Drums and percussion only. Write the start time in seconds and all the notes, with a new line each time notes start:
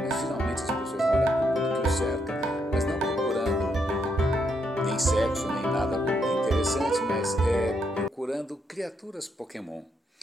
0.11 calabash click
0.40 calabash thump
0.55 calabash click
0.69 calabash click
1.13 calabash thump
1.27 calabash click
1.85 calabash thump, calabash click
2.43 calabash click
2.59 calabash click
2.73 calabash thump
2.88 calabash click
3.01 calabash click
3.31 calabash click
3.46 calabash thump
3.60 calabash thump
3.75 calabash thump
3.89 calabash click
4.04 calabash click
4.18 calabash thump
4.33 calabash click
4.91 calabash click
5.05 calabash thump
5.49 calabash click
5.79 calabash thump
6.07 calabash click
6.50 calabash thump
6.66 calabash click
7.24 calabash click
7.38 calabash thump
7.82 calabash click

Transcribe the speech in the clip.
Né? Finalmente as pessoas vão olhar para o mundo que o cerca, mas não procurando nem sexo, nem nada interessante, mas é, procurando criaturas Pokémon.